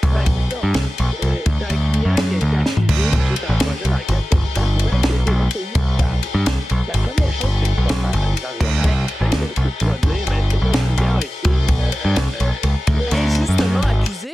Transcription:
<<
  \new Staff \with { instrumentName = "Picked electric bass" } { \clef bass \time 6/8 \key g \major \tempo 4. = 84 c,8 b,,8 r16 g,16 c,16 r16 b,,16 r16 c,16 r16 | d,16 r16 d,8. fis,16 fis,8 d,8 r8 | d,8 c,8 r16 a,,16 d,16 r16 c,16 r16 aes,,16 r16 | g,,16 r16 g,,8. b,,16 b,,8 b,,8 r8 |
c,8 b,,8 r16 g,16 c,16 r16 b,,16 r16 aes,,16 r16 | g,,16 r16 g,,8. b,,16 b,,8 g,,8 r8 | d,8 c,8 r16 a,,16 d,16 r16 c,16 r16 a,,16 r16 | g,,16 r16 g,,8. b,,16 b,,8 b,,8 r8 |
c,8 b,,8 r16 g,16 c,16 r16 b,,16 r16 cis,16 r16 | d,16 r16 d,8. fis,16 fis,8 aes,,8 r8 | }
  \new DrumStaff \with { instrumentName = "Drums" } \drummode { \time 6/8 <bd cymr>8 <bd cymr>8 cymr8 <cymr sn>8 cymr8 cymr8 | <bd cymr>8 cymr8 cymr8 <cymr sn>8 cymr8 sn16 tomfh16 | <cymc bd>8 <bd cymr>8 cymr8 <cymr sn>8 cymr8 cymr8 | <bd cymr>8 cymr8 cymr8 <cymr sn>8 cymr8 cymr8 |
<bd cymr>8 <bd cymr>8 cymr8 <cymr sn>8 cymr8 cymr8 | <bd cymr>8 cymr8 cymr8 <cymr sn>8 cymr8 cymr8 | <cymc bd>8 <bd cymr>8 cymr8 <cymr sn>8 cymr8 cymr8 | <bd cymr>8 cymr8 cymr8 <cymr sn>8 cymr8 cymr8 |
<bd cymr>8 <bd cymr>8 cymr8 <cymr sn>8 cymr8 cymr8 | <bd cymr>8 cymr8 cymr8 <cymr sn>8 cymr8 cymr8 | }
>>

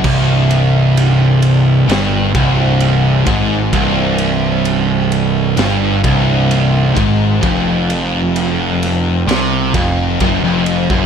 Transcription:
<<
  \new Staff \with { instrumentName = "Distorted electric guitar" } { \clef bass \time 4/4 \key f \minor \tempo 4 = 65 c,2 g,8 c,4 aes,8 | c,2 g,8 c,4 aes,8 | f,2 c8 f,8 fis,16 f,8 fis,16 | }
  \new Staff \with { instrumentName = "Distorted electric guitar" } { \clef bass \time 4/4 \key f \minor c,2 g,8 c,4 aes,8 | c,2 g,8 c,4 aes,8 | f,2 c8 f,8 fis,16 f,8 fis,16 | }
  \new Staff \with { instrumentName = "Overdriven electric guitar" } { \clef bass \time 4/4 \key f \minor c,2 g,8 c,4 aes,8 | c,2 g,8 c,4 aes,8 | f,2 c8 f,8 fis,16 f,8 fis,16 | }
  \new Staff \with { instrumentName = "Picked electric bass" } { \clef bass \time 4/4 \key f \minor c,,2 g,,8 c,,4 aes,,8 | c,,2 g,,8 c,,4 aes,,8 | f,,2 c,8 f,,8 fis,,16 f,,8 fis,,16 | }
  \new DrumStaff \with { instrumentName = "Drums" } \drummode { \time 4/4 <cymc bd>8 cymr8 cymr8 cymr8 <cymr sn>8 <bd cymr>8 cymr8 <bd cymr>8 | <bd cymr>8 cymr8 cymr8 cymr8 <cymr sn>8 <bd cymr>8 cymr8 <bd cymr>8 | <bd cymr>8 cymr8 cymr8 <cymr sn>8 <cymr sn>8 <bd cymr>8 <bd cymr>8 cymr16 bd16 | }
>>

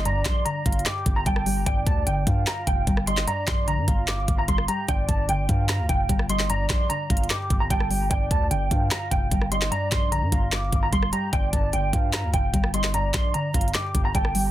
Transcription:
<<
  \new Staff \with { instrumentName = "Clean electric guitar" } { \time 4/4 \key g \minor \tempo 4 = 149 bes''8 c'''8 bes''4 d'''8. bes''16 g''4 | g''8 a''8 g''4 bes''8 g''4 c'''8 | bes''8 c'''8 bes''4 d'''8. bes''16 c'''8 bes''8 | g''8 a''8 g''4 bes''8 g''4 c'''8 |
bes''8 c'''8 bes''4 d'''8. bes''16 g''4 | g''8 a''8 g''4 bes''8 g''4 c'''8 | bes''8 c'''8 bes''4 d'''8. bes''16 c'''8 bes''8 | g''8 a''8 g''4 bes''8 g''4 c'''8 |
bes''8 c'''8 bes''4 d'''8. bes''16 g''4 | }
  \new Staff \with { instrumentName = "Soft synth lead" } { \time 4/4 \key g \minor d''4. f''8 r4 a''8 g''8 | d''4. f''2 ees''8 | d''4. f''2 g''8 | d''4. f''2 ees''8 |
d''4. f''8 r4 a''8 g''8 | d''4. f''2 ees''8 | d''4. f''2 g''8 | d''4. f''2 ees''8 |
d''4. f''8 r4 a''8 g''8 | }
  \new Staff \with { instrumentName = "Synth pluck" } { \clef bass \time 4/4 \key g \minor <g, g>8 g,8 d8 g,8 g,8 g,8 g8 g8 | g,8 g,8 d8 g,8 g,8 g,8 g8 g8 | g,8 g,8 d8 g,8 g,8 g,8 g8 g8 | g,8 g,8 d8 g,8 g,8 g,8 g8 g8 |
g,8 g,8 d8 g,8 g,8 g,8 g8 g8 | g,8 g,8 d8 g,8 g,8 g,8 g8 g8 | g,8 g,8 d8 g,8 g,8 g,8 g8 g8 | g,8 g,8 d8 g,8 g,8 g,8 g8 g8 |
g,8 g,8 d8 g,8 g,8 g,8 g8 g8 | }
  \new Staff \with { instrumentName = "808-style bass" } { \clef bass \time 4/4 \key g \minor g,,8 bes,,8 r8 g,,8 r8 g,,8 g,,4 | g,,8 d,8 g,,8 g,8 r8 f,,8 g,,4 | r8 bes,,8. g,16 g,,4 g,,8 g,,8 r8 | g,,8 g,,8 g,,8 g,8. d,16 f,,8 g,,4~ |
g,,8 bes,,8 r8 g,,8 r8 g,,8 g,,4 | g,,8 d,8 g,,8 g,8 r8 f,,8 g,,4 | r8 bes,,8. g,16 g,,4 g,,8 g,,8 r8 | g,,8 g,,8 g,,8 g,8. d,16 f,,8 g,,4~ |
g,,8 bes,,8 r8 g,,8 r8 g,,8 g,,4 | }
  \new DrumStaff \with { instrumentName = "Drums" } \drummode { \time 4/4 hh8 <hc hh bd sn>8 \tuplet 3/2 { hh16 r16 r16 <hh bd>16 hh16 hh16 } <hc hh ss sn>8 <hh bd>8 <hh bd>16 ss16 hho8 | <hh bd>8 <hh bd>8 hh8 <hh bd>8 <hc hh ss sn>8 <hh bd>8 <hh bd>16 ss16 hh16 <hc sn>16 | hh8 <hc hh bd sn>8 hh8 <hh bd>8 <hc hh ss sn>8 <hh bd>8 <hh bd>16 ss16 hh8 | <hh bd>8 <hh bd>8 hh8 <hh bd>8 <hc hh ss sn>8 <hh bd>8 <hh bd>16 ss16 hh16 <hc sn>16 |
hh8 <hc hh bd sn>8 \tuplet 3/2 { hh16 r16 r16 <hh bd>16 hh16 hh16 } <hc hh ss sn>8 <hh bd>8 <hh bd>16 ss16 hho8 | <hh bd>8 <hh bd>8 hh8 <hh bd>8 <hc hh ss sn>8 <hh bd>8 <hh bd>16 ss16 hh16 <hc sn>16 | hh8 <hc hh bd sn>8 hh8 <hh bd>8 <hc hh ss sn>8 <hh bd>8 <hh bd>16 ss16 hh8 | <hh bd>8 <hh bd>8 hh8 <hh bd>8 <hc hh ss sn>8 <hh bd>8 <hh bd>16 ss16 hh16 <hc sn>16 |
hh8 <hc hh bd sn>8 \tuplet 3/2 { hh16 r16 r16 <hh bd>16 hh16 hh16 } <hc hh ss sn>8 <hh bd>8 <hh bd>16 ss16 hho8 | }
>>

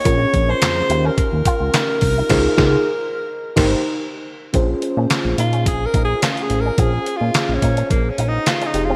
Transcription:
<<
  \new Staff \with { instrumentName = "FM electric piano" } { \time 4/4 \key bes \dorian \tempo 4 = 107 <des' f' aes' bes'>4. <des' f' g' bes'>2~ <des' f' g' bes'>8 | <ees' f' aes' c''>8 <ees' f' aes' c''>8 r4 r16 <ees' g' bes' c''>8 r4 r16 | <des' f' aes' c''>1 | <des' f' aes' c''>2.~ <des' f' aes' c''>8 <ees' g' aes' c''>8 | }
  \new Staff \with { instrumentName = "Alto saxophone" } { \time 4/4 \key bes \dorian des''8. c''4 bes'16 bes'2~ | bes'2. r4 | r4. f'8 \tuplet 3/2 { aes'8 bes'8 aes'8 f'8 aes'8 bes'8 } | \tuplet 3/2 { aes'4 f'8~ f'8 des'4 bes8 des'8 ees'8 f'8 ees'8 f'8 } | }
  \new Staff \with { instrumentName = "Clean electric guitar" } { \time 4/4 \key bes \dorian bes16 r8 des'16 r8 ees'16 des'16 r8 f'16 r16 ees'16 r8 ees'16 | r1 | bes16 r8 des'16 r8 ees'16 des'16 r8 ees'16 r16 des'16 r8 des'16 | bes16 r8 des'16 r8 ees'16 des'16 r8 ees'16 r8 des'16 r16 c'16 | }
  \new Staff \with { instrumentName = "Analog synth bass" } { \clef bass \time 4/4 \key bes \dorian bes,,8 bes,,8 f,8 ees,8 r16 ees,16 r16 des,16 r8 c,8 | des,8 des,8 r4 r16 aes,,8 r4 r16 | bes,,8 r16 bes,16 r16 bes,,16 bes,8 bes,,8 bes,,8 r8 a,,8 | bes,,8 r16 bes,16 r16 bes,,16 bes,8 bes,,8 bes,,8 r8 f,,8 | }
  \new DrumStaff \with { instrumentName = "Drums" } \drummode { \time 4/4 <hh bd>8 <hh bd>8 <hc hh sn>8 hh8 <hh bd>8 <hh bd>8 <hc hh sn>8 <hho bd>8 | <cymc bd sn>8 <bd sn>8 r4 r16 <cymc bd sn>8. r4 | <hh bd>8 hh8 <hc hh sn>8 hh16 hh16 <hh bd>8 <hh bd>8 <hc hh sn>16 hh16 hh8 | <hh bd>8 hh8 <hc hh sn>8 <hh bd>16 hh16 <hh bd>8 hh8 <hc hh sn>16 hh16 hh8 | }
>>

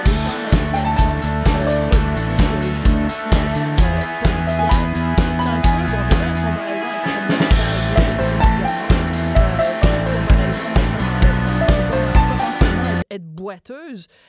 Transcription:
<<
  \new Staff \with { instrumentName = "Upright piano" } { \time 4/4 \key a \minor \tempo 4 = 129 r4. g''16 a''16 a''4. d''8~ | d''8 r2. r8 | r4. e''16 gis''16 b''4. b''8 | gis''2. r4 |
r4 e''8 c''8 a''8 g''4 r8 | e''8 e''8 d''8 c''2 r8 | r8. r32 e''32 d''8 c''8 a''8 g''4 r8 | }
  \new Staff \with { instrumentName = "Overdriven electric guitar" } { \time 4/4 \key a \minor <e a d' a'>8 <a d' a'>8 <e a d' a'>8 <a d' a'>4 <a d' a'>8 <e a d' a'>4 | <e a d' a'>8 <a d' a'>8 <e a d' a'>8 <a d' a'>4 <a d' a'>8 <e a d' a'>4 | <b e' gis'>8 <e' gis'>8 <b e' gis'>8 <e' gis'>4 <e' gis'>8 <b e' gis'>4 | <b e' gis'>8 <e' gis'>8 <b e' gis'>8 <e' gis'>4 <e' gis'>8 <b e' gis'>4 |
<e a c'>8 <a c'>8 <e a c'>8 <a c'>8 <e a c'>8 <a c'>8 <e a c'>8 <a c'>8 | <e a c'>8 <a c'>8 <e a c'>8 <a c'>8 <e a c'>8 <a c'>8 <e a c'>8 <f b d'>8 | <f b d'>8 <b d'>8 <f b d'>8 <b d'>8 <f b d'>8 <b d'>8 <f b d'>8 <b d'>8 | }
  \new Staff \with { instrumentName = "Fingered electric bass" } { \clef bass \time 4/4 \key a \minor d,8 r8 d,4 d,8 d,8 d,4 | d,8 a,,8 d,4 d,8 r8 d,8 d8 | e,8 r8 e,4 e,8 e,8 e,4 | e,8 b,,8 e,4 r2 |
a,,4 a,,8 a,,8 a,,8 r8 e,4 | a,,8 r8 a,,4 a,,8 r8 a,,8 b,,8~ | b,,4 b,,8 b,,8 b,,8 r8 f,4 | }
  \new DrumStaff \with { instrumentName = "Drums" } \drummode { \time 4/4 <cymc bd>8 hh8 <hh bd sn>8 hh8 <hh bd>8 hh8 <hh bd sn>8 hh8 | <hh bd>8 hh8 <hh bd sn>8 hh8 <hh bd>8 hh8 <hh bd sn>8 hh8 | <hh bd>8 hh8 <hh bd sn>8 hh8 <hh bd>8 hh8 <hh bd sn>8 hh8 | <hh bd>8 hh8 <hh bd sn>8 hh8 r4 sn8 sn16 sn16 |
<cymc bd>8 hho8 <bd sn>8 hho8 bd8 hho8 <bd sn>8 hho8 | bd8 hho8 <bd sn>8 hho8 bd8 hho8 <bd sn>8 hho8 | bd8 hho8 <bd sn>8 hho8 bd8 hho8 <bd sn>8 hho8 | }
>>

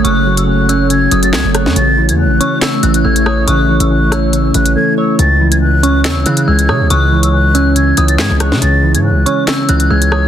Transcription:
<<
  \new Staff \with { instrumentName = "Flute" } { \time 4/4 \key cis \minor \tempo 4 = 140 fis'''8. e'''16 fis'''4 gis'''8. a'''16 gis'''8 fis'''8 | a'''8. gis'''16 fis'''4 e'''8. fis'''16 gis'''4 | fis'''8. e'''16 fis'''4 e'''8 fis'''8 gis'''8 e'''8 | a'''8. gis'''16 fis'''4 e'''8. fis'''16 gis'''4 |
fis'''8. e'''16 fis'''4 gis'''8. a'''16 gis'''8 fis'''8 | a'''8. gis'''16 fis'''4 e'''8. fis'''16 gis'''4 | }
  \new Staff \with { instrumentName = "Synth bell" } { \time 4/4 \key cis \minor cis'''4. e'''4 dis'''8 r4 | r4. cis'''8 e'''8 fis'''8 e'''8 dis'''8 | cis'''4. e'''8 r2 | r4. cis'''8 e'''8 fis'''8 e'''8 dis'''8 |
cis'''4. e'''4 dis'''8 r4 | r4. cis'''8 e'''8 fis'''8 e'''8 dis'''8 | }
  \new Staff \with { instrumentName = "Ambient pad" } { \time 4/4 \key cis \minor << { <fis' cis''>1 | <e' cis''>1~ | <e' cis''>1 | r1 |
r1 | r1 | } \\ { <a cis'>1~ | <a cis'>1~ | <a cis'>1 | r1 |
r1 | r1 | } >> }
  \new Staff \with { instrumentName = "Synth keys" } { \clef bass \time 4/4 \key cis \minor <cis fis a cis''>8 fis8 cis8 cis'8 cis8 fis8 a8 cis''8 | cis8 e8 cis8 cis'8 cis8 e8 a8 cis''8 | cis8 e8 cis8 cis'8 cis8 e8 a8 cis''8 | cis8 e8 cis8 cis'8 cis8 e8 gis8 cis''8 |
cis8 e8 cis8 cis'8 cis8 e8 gis8 cis''8 | cis8 e8 cis8 cis'8 cis8 e8 gis8 cis''8 | }
  \new Staff \with { instrumentName = "808-style bass" } { \clef bass \time 4/4 \key cis \minor fis,,2~ fis,,8 fis,,8 cis,16 fis,,8 fis,16 | a,,8. e,16. a,,16. r4 a,,8 a,,4 | a,,8. a,,4.~ a,,16 a,,8 r4 | cis,2 e,16 cis,16 cis8 cis,8 cis16 cis,16 |
cis,2~ cis,8 cis,8 gis,16 cis,8 cis16 | cis,8. gis,16. cis,16. r4 cis,8 cis,4 | }
  \new DrumStaff \with { instrumentName = "Drums" } \drummode { \time 4/4 hh8. hh16 r8 hh8 hh8 hh16 hh16 <hc sn>8 <hh ss>16 sn16 | hh8. hh16 r8 hh8 <hc hh sn>8 hh16 hh16 r16 hh16 ss8 | hh8. hh16 r8 <hh ss>8 hh8 hh16 hh16 r4 | hh8. hh16 r8 hh8 <hc hh sn>8 hh16 hh16 r16 hh16 ss8 |
hh8. hh16 r8 hh8 hh8 hh16 hh16 <hc sn>8 <hh ss>16 sn16 | hh8. hh16 r8 hh8 <hc hh sn>8 hh16 hh16 r16 hh16 ss8 | }
>>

